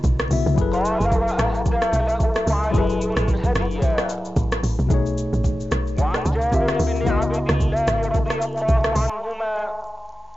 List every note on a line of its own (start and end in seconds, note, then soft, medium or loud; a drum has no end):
0.00 0.28 B1 loud
0.00 0.25 C#3 medium
0.00 0.26 B3 medium
0.00 0.27 E4 medium
0.00 0.28 F#4 medium
0.00 0.29 D#5 medium
0.00 kick loud
0.00 shaker medium
0.19 cross-stick loud
0.19 shaker medium
0.29 0.45 B1 medium
0.29 0.57 C#3 medium
0.29 0.57 B3 medium
0.29 0.55 E4 medium
0.29 0.58 F#4 medium
0.29 0.59 E5 medium
0.29 open hi-hat medium
0.29 shaker medium
0.46 0.56 C#2 loud
0.46 shaker soft
0.54 0.96 F#1 loud
0.54 2.68 F#3 medium
0.54 2.69 E4 medium
0.54 2.70 G#4 medium
0.54 kick loud
0.54 shaker medium
0.60 2.71 A4 medium
0.60 2.72 B4 medium
0.73 shaker medium
0.85 shaker medium
1.00 1.35 F#1 loud
1.00 shaker medium
1.12 kick loud
1.12 shaker medium
1.28 shaker medium
1.39 1.77 A1 loud
1.39 cross-stick loud
1.39 shaker medium
1.54 shaker soft
1.66 kick loud
1.66 shaker medium
1.82 cross-stick medium
1.82 shaker medium
1.93 2.41 B1 medium
1.93 shaker loud
2.09 shaker medium
2.20 kick loud
2.20 shaker medium
2.35 cross-stick medium
2.35 shaker medium
2.47 2.71 C#2 medium
2.47 open hi-hat medium
2.47 shaker medium
2.63 shaker soft
2.71 3.12 F#1 loud
2.71 4.85 F#3 medium
2.71 4.85 E4 medium
2.71 4.86 G#4 medium
2.71 kick loud
2.71 shaker medium
2.76 4.87 A4 medium
2.76 4.88 B4 medium
2.90 shaker medium
3.01 shaker medium
3.17 3.51 A1 loud
3.17 cross-stick loud
3.17 shaker medium
3.28 kick medium
3.28 shaker medium
3.44 kick loud
3.44 shaker medium
3.55 3.79 F#1 medium
3.55 cross-stick loud
3.55 shaker medium
3.71 shaker soft
3.82 kick loud
3.82 shaker medium
3.98 cross-stick loud
3.98 shaker medium
4.09 shaker loud
4.25 shaker medium
4.36 4.60 A1 loud
4.36 kick loud
4.36 shaker medium
4.52 cross-stick loud
4.52 shaker medium
4.63 4.77 A1 loud
4.63 open hi-hat medium
4.63 shaker medium
4.79 4.89 B1 loud
4.79 shaker soft
4.87 5.28 B1 loud
4.87 6.47 B2 medium
4.87 6.48 A3 medium
4.87 6.49 D#4 medium
4.87 kick loud
4.87 shaker medium
4.92 6.50 G#4 medium
4.92 6.51 C#5 medium
5.06 shaker medium
5.18 shaker medium
5.33 5.67 A1 loud
5.33 shaker medium
5.44 kick loud
5.44 shaker medium
5.60 shaker medium
5.71 6.09 B1 medium
5.71 cross-stick loud
5.71 shaker medium
5.87 shaker soft
5.98 kick loud
5.98 shaker medium
6.14 cross-stick medium
6.14 shaker medium
6.26 6.74 C#2 loud
6.26 shaker loud
6.41 shaker medium
6.51 7.06 D3 medium
6.51 7.06 C4 medium
6.51 7.07 F4 medium
6.51 7.07 G4 medium
6.51 7.07 E5 medium
6.51 kick loud
6.51 shaker medium
6.68 cross-stick loud
6.68 shaker medium
6.79 7.03 D2 medium
6.79 open hi-hat medium
6.79 shaker medium
6.96 shaker soft
7.03 7.45 C#2 loud
7.03 9.10 C#3 medium
7.03 9.10 B3 medium
7.03 9.10 E4 medium
7.03 kick loud
7.03 shaker medium
7.08 9.10 F#4 medium
7.08 9.10 D#5 medium
7.22 shaker medium
7.34 shaker medium
7.49 7.83 C#2 medium
7.49 cross-stick loud
7.49 shaker medium
7.60 kick loud
7.60 shaker medium
7.76 shaker medium
7.87 8.12 G#1 loud
7.87 cross-stick loud
7.87 shaker medium
8.03 shaker soft
8.14 kick loud
8.14 shaker medium
8.30 cross-stick loud
8.30 shaker medium
8.41 shaker loud
8.57 shaker medium
8.68 8.93 B1 medium
8.68 kick loud
8.68 shaker medium
8.84 cross-stick loud
8.84 shaker medium
8.96 9.10 B1 medium
8.96 open hi-hat medium
8.96 shaker medium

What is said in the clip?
قال وأهدى له علي هديا. وعن جابر بن عبد الله رضي الله عنهما